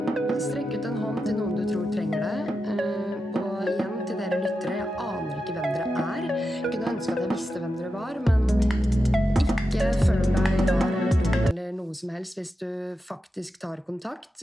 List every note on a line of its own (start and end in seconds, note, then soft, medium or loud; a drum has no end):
0.00 2.68 C#4 medium
0.00 0.49 D#4 medium
0.00 1.26 G#4 medium
0.00 2.68 B4 medium
0.00 1.26 F#5 medium
0.08 low bongo medium
0.16 0.60 B4 medium
0.29 low bongo medium
1.17 low bongo soft
1.26 2.03 G#3 medium
1.26 6.02 F#4 medium
1.64 4.76 A5 medium
1.72 7.83 D#5 medium
1.99 7.83 G#5 medium
2.13 2.36 D#5 medium
2.48 low bongo soft
2.79 3.02 C#5 medium
3.36 low bongo soft
3.67 3.90 C#5 medium
3.79 low bongo medium
4.32 4.43 C#5 medium
4.45 4.81 C#5 medium
4.67 low bongo soft
4.76 7.83 E4 medium
4.97 7.83 B4 medium
5.64 5.87 E5 medium
5.85 6.62 B3 medium
5.99 low bongo soft
6.29 6.53 C#5 medium
6.64 6.87 B4 medium
6.87 low bongo soft
7.08 low bongo medium
7.17 7.61 B4 medium
7.30 low bongo medium
8.26 9.13 B1 loud
8.26 11.51 B3 medium
8.26 kick loud
8.49 9.25 G#3 medium
8.49 open hi-hat medium
8.62 11.51 F#4 loud
8.62 11.51 E5 medium
8.62 closed hi-hat medium
8.71 finger snap loud
8.84 closed hi-hat soft
8.92 open hi-hat medium
9.05 closed hi-hat medium
9.14 9.70 F#1 medium
9.14 9.37 E5 medium
9.27 11.51 A4 medium
9.36 kick loud
9.36 open hi-hat medium
9.36 low bongo medium
9.49 closed hi-hat medium
9.49 low bongo medium
9.58 finger snap loud
9.71 10.44 F#1 medium
9.71 closed hi-hat soft
9.80 10.03 C#5 medium
9.80 open hi-hat medium
9.93 closed hi-hat medium
10.02 10.79 F#3 medium
10.02 kick loud
10.24 open hi-hat medium
10.37 closed hi-hat medium
10.37 low bongo medium
10.45 10.79 F#1 medium
10.45 finger snap loud
10.59 closed hi-hat soft
10.59 low bongo medium
10.67 10.91 C#5 medium
10.67 open hi-hat medium
10.81 closed hi-hat medium
10.81 low bongo medium
11.11 kick loud
11.11 open hi-hat medium
11.24 11.51 A1 medium
11.24 closed hi-hat medium
11.33 11.44 C#5 medium
11.33 finger snap loud
11.46 11.51 C#5 medium
11.46 kick loud
11.46 closed hi-hat soft